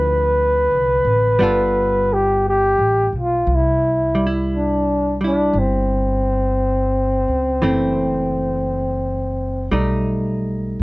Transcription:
0.00 0.66 D2 medium
0.00 1.37 D3 soft
0.00 1.38 F3 soft
0.00 1.40 C4 soft
0.00 1.41 E4 soft
0.00 2.14 B4 medium
0.71 1.02 C2 soft
1.04 1.36 A1 medium
1.39 2.73 G1 medium
1.39 3.46 G3 soft
1.39 3.47 B3 medium
1.39 3.48 F4 medium
1.43 3.49 A4 soft
2.13 2.44 G4 medium
2.49 3.12 G4 medium
2.79 3.10 A1 medium
3.13 3.44 B1 soft
3.18 3.56 F4 medium
3.47 5.49 C2 medium
3.55 4.37 E4 medium
4.15 5.20 G3 soft
4.27 5.23 E4 soft
4.56 5.19 D4 medium
5.21 7.61 G3 soft
5.21 7.63 E4 soft
5.27 5.60 D4 medium
5.53 7.24 G1 medium
5.59 9.74 C4 medium
7.28 7.59 C#2 soft
7.62 9.68 F#1 medium
7.62 9.71 E3 soft
7.62 9.71 A3 soft
7.62 9.72 C4 soft
9.71 10.75 B1 medium
9.71 10.82 G3 soft
9.71 10.82 A3 soft
9.71 10.82 D#4 soft

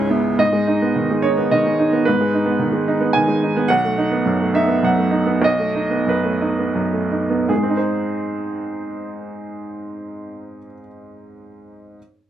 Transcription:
0.00 0.36 C#2 soft
0.00 0.29 G#2 soft
0.00 0.42 G#3 soft
0.00 0.11 C#4 soft
0.00 0.42 C#4 soft
0.00 0.10 E4 soft
0.10 0.39 B3 soft
0.10 0.39 E4 soft
0.39 2.01 G#2 soft
0.39 1.19 D#5 medium
0.52 0.75 G#3 soft
0.67 0.90 D#4 soft
0.82 1.04 B3 soft
0.96 1.18 D#3 soft
1.11 1.32 G#3 soft
1.22 1.46 D#4 soft
1.22 1.48 C#5 medium
1.37 1.59 B3 soft
1.51 1.73 D#3 soft
1.51 2.02 D#5 medium
1.66 1.87 G#3 soft
1.79 2.00 D#4 soft
1.93 2.14 B3 soft
2.05 3.66 G#2 soft
2.05 3.09 B4 medium
2.21 2.41 G#3 soft
2.34 2.55 D#4 soft
2.46 2.67 B3 soft
2.59 2.81 D#3 soft
2.72 2.94 G#3 soft
2.88 3.09 D#4 soft
3.00 3.22 B3 soft
3.13 3.36 D#3 soft
3.13 3.65 G#5 medium
3.28 3.50 G#3 soft
3.43 3.64 D#4 soft
3.56 3.70 B3 soft
3.68 5.40 B1 soft
3.68 4.50 F#5 medium
3.84 4.06 A3 soft
3.98 4.20 D#4 soft
4.11 4.34 B3 soft
4.26 4.48 F#2 soft
4.41 4.63 A3 soft
4.54 4.77 D#4 soft
4.54 4.82 E5 medium
4.68 4.92 B3 soft
4.83 5.07 F#2 soft
4.83 5.40 F#5 medium
4.98 5.22 A3 soft
5.11 5.36 D#4 soft
5.26 5.52 B3 soft
5.42 7.44 B1 soft
5.42 6.03 D#5 medium
5.59 5.84 A3 soft
5.75 6.00 D#4 soft
5.90 6.17 B3 soft
6.07 6.33 F#2 soft
6.07 6.72 B4 soft
6.23 6.51 A3 soft
6.41 6.68 D#4 soft
6.59 6.87 B3 soft
6.75 7.04 F#2 soft
6.93 7.23 A3 soft
7.12 7.41 D#4 soft
7.30 7.49 B3 soft
7.48 10.58 G#2 soft
7.48 10.58 G#4 soft
7.56 10.65 G#3 soft
7.63 10.72 C4 soft
7.70 10.79 D#4 soft
7.77 10.86 C5 soft

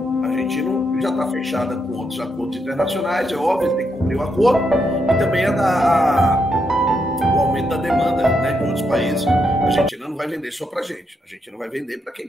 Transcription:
0.00 1.52 C2 soft
0.00 0.23 E3 soft
0.00 2.78 C4 medium
0.00 0.62 C4 soft
0.39 1.01 G3 soft
0.78 1.40 C4 soft
1.16 1.80 G3 soft
1.56 2.23 G2 soft
1.97 2.65 E3 soft
2.39 3.06 C4 soft
2.79 3.46 G3 soft
2.79 3.61 D5 medium
3.22 3.86 C4 soft
3.60 4.00 G3 soft
3.60 4.54 C5 medium
4.00 4.36 C1 medium
4.00 4.36 C2 medium
4.37 4.70 E3 medium
4.37 4.70 G3 medium
4.37 4.70 C4 medium
4.54 4.73 E5 medium
4.72 5.06 E3 medium
4.72 5.06 G3 medium
4.72 5.07 C4 medium
4.72 5.09 D5 loud
5.09 5.45 C1 medium
5.09 5.45 C2 medium
5.09 5.81 E5 loud
5.46 5.78 E3 medium
5.46 5.79 G3 medium
5.46 5.79 C4 medium
5.81 6.14 E3 medium
5.81 6.14 G3 medium
5.81 6.14 C4 medium
5.81 6.17 F5 loud
6.17 6.52 C1 medium
6.17 6.52 C2 medium
6.17 6.52 G5 loud
6.52 6.85 E3 medium
6.52 6.85 G3 medium
6.52 6.85 C4 medium
6.52 6.70 A5 loud
6.70 6.88 B5 loud
6.87 7.19 E3 medium
6.87 7.20 G3 medium
6.87 7.20 C4 medium
6.87 7.22 A5 loud
7.21 7.57 C1 medium
7.21 7.56 C2 medium
7.21 7.91 G5 loud
7.57 7.88 E3 soft
7.57 7.89 G3 medium
7.57 7.89 C4 medium
7.90 8.22 E3 medium
7.90 8.23 G3 medium
7.90 8.23 C4 medium
7.90 8.25 F5 loud
8.24 8.59 C1 medium
8.24 8.59 C2 medium
8.24 8.94 E5 loud
8.60 8.91 F#3 medium
8.60 8.91 A3 medium
8.60 8.92 D4 medium
8.93 9.26 F#3 medium
8.93 9.26 A3 medium
8.93 9.26 D4 medium
8.93 9.28 D5 medium
9.27 9.62 C1 medium
9.27 9.62 C2 medium
9.27 9.45 F#5 loud
9.44 9.62 G5 medium
9.61 9.89 F#3 medium
9.61 9.89 A3 medium
9.61 9.89 D4 medium
9.61 9.79 F#5 medium
9.78 9.89 D5 loud

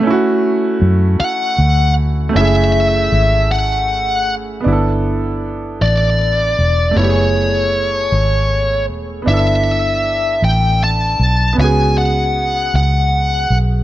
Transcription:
0.00 2.28 A3 medium
0.00 2.30 C#4 medium
0.05 0.78 D2 medium
0.05 2.32 E4 medium
0.10 2.34 F#4 medium
0.82 1.16 F#2 medium
1.20 1.93 F#5 loud
1.20 muted fingered electric bass stroke soft
1.58 2.31 D2 medium
2.29 4.59 A3 medium
2.29 4.61 C#4 medium
2.35 3.08 F#1 loud
2.35 4.63 E4 medium
2.35 3.54 E5 medium
2.41 4.65 G#4 medium
3.12 4.62 G#1 medium
3.52 4.33 F#5 loud
4.61 6.90 B3 medium
4.61 6.92 D4 medium
4.66 5.77 G1 medium
4.66 6.93 E4 medium
4.72 6.96 A4 medium
5.81 6.54 A1 medium
5.81 6.97 D5 medium
6.59 6.93 E1 medium
6.91 9.20 A3 medium
6.91 9.21 B3 soft
6.96 8.08 F#1 medium
6.96 9.24 E4 soft
6.96 8.85 C#5 medium
7.03 7.06 G4 soft
7.09 9.30 G#4 medium
8.12 8.89 G#1 medium
8.89 9.23 E1 medium
9.22 11.51 B3 medium
9.22 11.53 D4 medium
9.27 10.38 G1 medium
9.27 11.55 E4 medium
9.27 10.46 E5 medium
9.34 11.57 A4 medium
10.42 11.15 A1 medium
10.42 10.83 G5 medium
10.84 11.55 A5 loud
11.19 11.54 B1 medium
11.53 13.82 B3 medium
11.53 13.84 C#4 medium
11.58 12.69 C#2 medium
11.58 13.84 F#4 medium
11.58 11.98 G#5 medium
11.64 13.84 G#4 medium
11.98 12.75 F#5 medium
12.74 13.47 C#2 medium
12.74 13.57 F#5 medium
13.50 13.84 B1 medium

